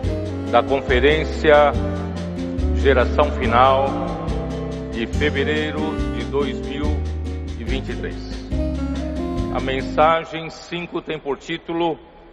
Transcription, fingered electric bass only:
0.04 F#2
0.88 C#2
1.73 F2
2.58 D2
3.43 G1
4.28 C2
5.13 F2
5.98 C2
6.83 D#2
7.68 G#1
8.52 C#2
9.37 G#1

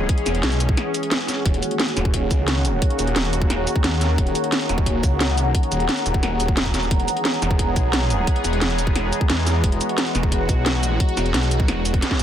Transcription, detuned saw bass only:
0.26 E1
0.43 B1
1.45 D#1
1.97 D#1
2.31 C#2
2.99 D#1
3.16 D#1
3.84 D#2
4.18 D#1
4.69 D#1
5.03 C#2
5.72 D#1
6.06 D#1
6.57 D#1
6.91 E1
7.42 E1
7.76 B1
8.44 E1
8.61 E1
9.30 E2
9.64 E1
10.15 E1
10.49 B1
11.17 E1
11.34 B1
11.68 E1
12.19 E2

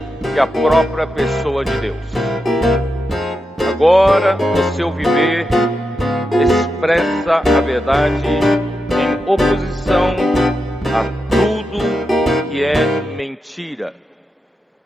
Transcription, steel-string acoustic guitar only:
0.24 C3 G3 A#3 D#4 G4
0.54 A#3 D#4 G4
0.71 C3 G3 A#3 D#4 G4
1.18 C3 G3 A#3 E4 G4
1.66 C3 G3 A#3 E4 G4
2.15 C3 G3 A#3 E4 G4
2.46 A#3 E4 G4
2.62 C3 G3 A#3 E4 G4
3.11 F3 C4 D#4 G#4
3.59 F3 C4 D#4 G#4
4.07 F3 C4 D#4 G#4
4.39 C4 D#4 G#4
4.55 F3 C4 D#4 G#4
5.04 C#3 G#3 B3 F4 G#4
5.51 C#3 G#3 B3 F4 G#4
6.00 C#3 G#3 B3 F4 G#4
6.31 B3 F4 G#4
6.49 C#3 G#3 B3 F4 G#4
6.97 D#3 G3 A#3 D4 G4
7.45 D#3 G3 A#3 D4 G4
7.93 D#3 G3 A#3 D4 G4
8.24 A#3 D4 G4
8.41 D#3 G3 A#3 D4 G4
8.90 D3 F3 B3 D4 G4
9.38 D3 F3 B3 D4 G4
9.87 D3 F3 B3 D4 G4
10.18 B3 D4 G4
10.35 D3 F3 B3 D4 G4
10.85 C3 G3 A#3 D#4 G4
11.31 C3 G3 A#3 D#4 G4
11.79 C3 G3 A#3 D#4 G4
12.09 A#3 D#4 G4
12.26 C3 G3 A#3 D#4 G4
12.74 C3 G3 A#3 D#4 G4

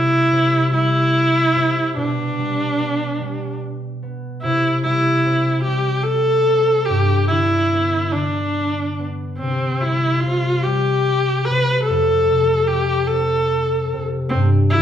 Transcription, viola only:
Already playing: E4
0.73 E4
1.98 D4
4.42 E4
4.83 E4
5.64 G4
6.04 A4
6.86 G4
7.28 E4
8.12 D4
9.38 C4
9.81 E4
10.20 F4
10.63 G4
11.45 B4
11.83 A4
12.67 G4
13.07 A4
14.29 C4
14.70 E4

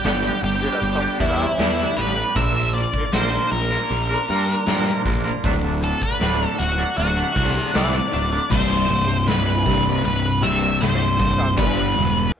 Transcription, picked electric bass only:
0.05 G1
0.43 G1
0.82 G1
1.20 E2
1.59 E2
1.98 A1
2.36 A#1
3.13 A#1
3.52 A#1
3.91 A#1
4.30 G2
4.67 G2
5.05 A#1
5.44 D1
6.21 D1
6.60 D1
6.98 D1
7.36 C2
7.75 C2
8.14 D1
8.51 C1
8.91 C1
9.29 C1
9.66 C1
10.05 C1
10.82 C1
11.20 C1
11.58 G1
11.96 E1

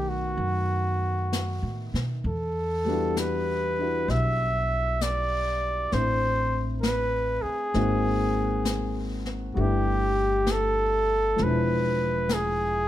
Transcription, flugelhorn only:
Already playing: G4
0.09 F#4
2.27 A4
3.19 B4
4.10 E5
5.02 D5
5.93 C5
6.81 B4
7.42 G#4
9.53 F#4
9.60 G4
10.51 A4
11.43 B4
12.33 G#4

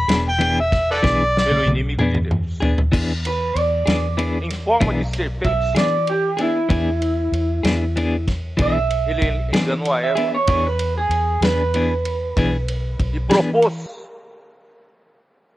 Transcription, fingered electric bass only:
0.08 E1
1.04 B1
1.66 B1
1.98 E2
2.94 E2
3.55 E2
3.87 E2
4.81 B1
5.44 B1
5.75 E3
6.70 E2
7.32 E2
7.64 E2
8.59 B1
9.22 B1
9.52 E3
10.48 E2
11.09 E2
11.41 E2
12.36 B1
12.99 B1
13.29 E3

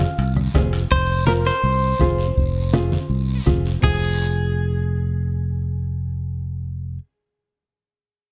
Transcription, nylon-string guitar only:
0.55 C4 F4 G#4
1.27 C4 F4 A#4
2.00 C4 F4 G#4
2.73 C4 F4 G#4
3.46 C4 F4 G#4
3.81 C4 F4 G#4

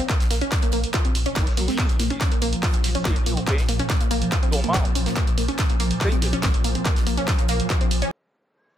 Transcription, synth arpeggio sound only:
0.09 A#3
0.31 A#3
0.41 C#4
0.62 A#3
0.73 A#3
0.94 F4
1.05 C4
1.26 C#4
1.36 A#3
1.57 A#3
1.68 C4
1.78 A#3
2.00 A#3
2.10 C#4
2.32 A#3
2.42 A#3
2.63 F4
2.74 C4
2.95 C#4
3.05 A#3
3.26 A#3
3.37 C4
3.47 A#3
3.69 A#3
3.79 C#4
4.01 A#3
4.11 A#3
4.32 F4
4.43 C4
4.64 A#3
4.74 C4
4.95 C#4
5.06 A#3
5.16 A#3
5.38 A#3
5.48 C#4
5.70 A#3
5.80 A#3
6.01 F4
6.12 C4
6.33 C#4
6.43 A#3
6.64 A#3
6.75 C4
6.85 A#3
7.07 A#3
7.17 C#4
7.39 A#3
7.49 A#3
7.70 F4
7.81 C4
8.02 C#4

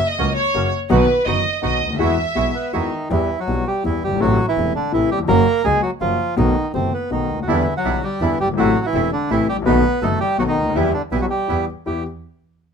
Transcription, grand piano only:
0.19 C#2 C#3 F#3 A#3 F#4
0.54 F#2 C#3 F#3 A#3 F#4
0.89 B1 B2 D#3 F#3 B3 F#4
1.26 F#1 F#2 D#3 F#3 B3 F#4
1.62 B1 B2 D#3 F#3 B3 F#4
1.85 C#2
1.90 D2
1.94 D#2
1.99 E2 E3 G#3 B3 F#4
2.35 B1 B2 E3 G#3 B3 F#4
2.73 E2 E3 G#3 B3 F#4
3.10 E2 E3 G3 B3 G4
3.47 B1 B2 E3 G3 B3 G4
3.83 E2 E3 G3 B3 G4
4.06 F#1
4.12 G1 G#1
4.20 A1 A2 C3 E3 A3 E4
4.56 E1 E2 C3 E3 A3 E4
4.92 A1 A2 C3 E3 A3 E4
5.14 D#2
5.18 E2
5.23 F2
5.28 F#2 C#3 F#3 A#3 F#4
5.64 C#2 C#3 F#3 A#3 F#4
6.01 F#2 C#3 F#3 A#3 F#4
6.36 B1 B2 D#3 A3 B3 F#4
6.74 F#1 F#2 D#3 A3 B3 F#4
7.10 B1 B2 D#3 A3 B3 F#4
7.34 C#2
7.39 D2
7.43 D#2
7.48 E2 D3 E3 G3 B3 E4
7.84 B1 B2 D3 G3 B3 E4
8.21 E2 D3 E3 G3 B3 E4
8.44 F#1
8.48 G1
8.53 G#1
8.58 A1 A2 C3 E3 A3 E4
8.93 E1 E2 C3 E3 A3 E4
9.30 A1 A2 C3 E3 A3 E4
9.53 G#1
9.58 A1 A#1
9.66 B1 B2 D#3 A3 B3 F#4
10.02 F#1 F#2 D#3 A3 B3 F#4
10.38 B1 B2 D#3 A3 B3 F#4
10.61 C#2
10.66 D2
10.70 D#2
10.75 E2 E3 G3 B3 G4
11.11 B1 B2 E3 G3 B3 G4
11.48 E2 E3 G3 B3 G4
11.86 E2 B3 E4 G4

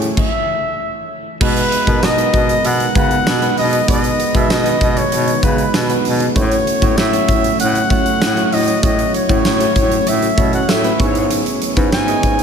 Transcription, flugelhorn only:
0.19 E5
1.43 B4
2.04 D#5
2.66 F#5
2.97 F#5
3.58 D#5
3.89 D#5
4.35 E5
4.51 D#5
4.97 C#5
5.43 B4
6.36 C#5
6.99 E5
7.60 F#5
7.91 F#5
8.53 D#5
8.84 D#5
9.15 C#5
10.08 E5
10.54 F#5
10.70 E5
11.93 G#5

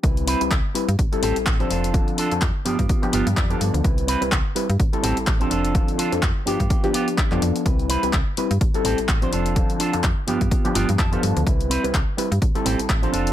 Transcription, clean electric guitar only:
0.27 C4 E4 B4
0.98 muted clean electric guitar stroke
1.22 C4 G4 A4
1.46 muted clean electric guitar stroke
1.59 C4 G4 A4
1.70 D4 F4 A4
2.18 D4 F4 A4
2.65 B3 F4 G4
3.12 B3 F4 G4
3.36 D5, muted clean electric guitar stroke
3.49 B3 F4 G4
3.73 muted clean electric guitar stroke
4.07 C4 E4 B4
4.79 muted clean electric guitar stroke
5.02 C4 G4 A4
5.27 muted clean electric guitar stroke
5.40 C4 G4 A4
5.50 D4 F4 A4
5.98 D4 F4 A4
6.46 B3 F4 G4
6.93 B3 F4 G4
7.17 muted clean electric guitar stroke
7.31 B3 F4 G4
7.54 muted clean electric guitar stroke
7.89 C4 E4 B4
8.60 muted clean electric guitar stroke
8.84 C4 G4 A4
9.08 muted clean electric guitar stroke
9.22 C4 G4 C5
9.32 D4 F4 A4
9.79 D4 F4 A4
10.03 muted clean electric guitar stroke
10.27 B3 F4 G4
10.75 B3 F4 G4
10.98 A5, muted clean electric guitar stroke
11.12 B3 F4 G4
11.35 muted clean electric guitar stroke
11.70 C4 E4 B4
11.93 muted clean electric guitar stroke
12.41 muted clean electric guitar stroke
12.65 C4 G4 A4
12.89 muted clean electric guitar stroke
13.02 C4 G4 A4
13.13 D4 F4 A4

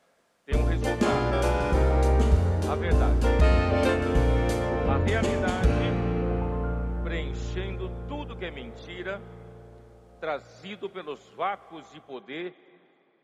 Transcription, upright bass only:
0.52 A#1
1.12 B1
1.60 B1
1.72 C2
2.32 F2
2.91 A#1
3.52 F1
4.15 A#1
4.85 F1
5.47 muted upright bass stroke
5.63 A#1

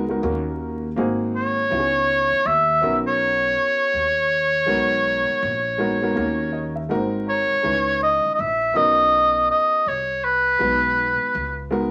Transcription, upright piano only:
0.09 G#3 B3 D#4 F#4 A#4
0.22 A#3 C#4 D#4 F#4 A#4
0.96 A#3 C4 D#4 F#4 G#4
1.70 B3 C#4 D#4 E4 F#4
1.79 G#4
2.81 B3 C#4 D#4 F#4 A#4
4.66 G#3 B3 D#4 F#4 A#4
5.78 G#3 B3 D#4 F#4 A#4
6.01 G#3 B3 D#4 F#4 A#4
6.15 A#3 C#4 D#4 F#4 A#4
6.53 D#5
6.76 E5
6.89 G#3 A#3 D#4 F#4 A#4 F#5
6.96 C4
7.27 A#5
7.63 G#3 C#4 D#4 E4 B4
8.74 B3 C#4 D#4 F#4 A#4
10.59 G#3 B3 D#4 F#4 B4
11.71 G#3 B3 D#4 F#4 A#4

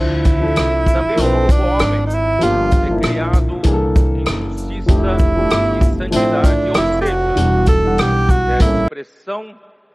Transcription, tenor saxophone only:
Already playing: E4
1.20 C4
1.52 D4
2.07 D#4
2.14 E4
2.44 F4
4.90 E4
6.15 C4
6.45 D4
6.77 E4
7.01 G4
7.08 F#4
7.69 A4
8.00 G4
8.31 F#4
8.62 E4

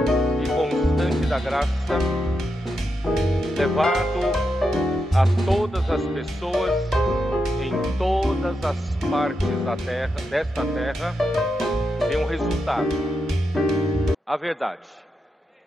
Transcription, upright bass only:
0.06 B1
0.45 D2
0.84 D#2
1.23 C#2
1.61 C2
2.00 C#2
2.39 A#1
2.78 G#1
3.17 F#1
3.43 muted upright bass stroke
3.57 F1
3.82 muted upright bass stroke
3.95 G#1
4.34 C2
4.73 E2
4.98 muted upright bass stroke
5.11 F#2
5.50 G#2
5.88 D#2
6.27 C2
6.66 A#1
7.06 G#1
7.45 A#1
7.85 C2
8.23 C#2
8.62 F2
9.01 G#2
9.39 G2
9.79 F2
10.17 D2
10.42 muted upright bass stroke
10.56 C2
10.95 A#1
11.34 G#1
11.73 A#1
12.12 C2
12.52 D2
12.91 D#2
13.29 F2
13.68 G2
14.07 D#2

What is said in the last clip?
e constante da graça, levado a todas as pessoas em todas as partes da terra, desta terra, tem um resultado: a verdade.